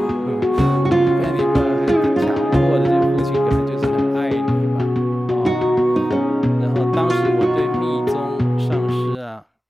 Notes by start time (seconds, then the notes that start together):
Already playing: G#3 G#4
0.09 B3, cajon slap
0.42 F#4
0.58 C#3 C#4 F#4, cajon bass, cajon slap
0.85 F#4
0.91 F4
1.07 C#4
1.24 cajon slap
1.39 G#4
1.55 C#4 F4, cajon bass
1.73 cajon slap
1.88 D#4 G#4, cajon slap
2.04 C#4, cajon slap
2.16 F4
2.22 D#4
2.36 G#4
2.52 C#3 C#4 F4, cajon bass, cajon slap
2.85 F4, cajon slap
3.02 C#4
3.18 cajon slap
3.34 G#4
3.51 C#4, cajon bass
3.68 cajon slap
3.83 G#4, cajon slap
3.99 C#4
4.16 cajon slap
4.31 G#4
4.48 B2 B3
4.80 F#4
4.96 B3
5.29 F#4
5.45 D#4 F#4
5.61 F#4
5.77 B3
5.96 D#4
6.11 C#4 G#4
6.43 B2 B3
6.76 F#4
6.93 B3 D#4
7.10 F4
7.25 F#4
7.41 D#4 F#4
7.58 F#4
7.74 B3
8.07 G#4
8.40 B2 B3
8.72 F#4
8.89 B3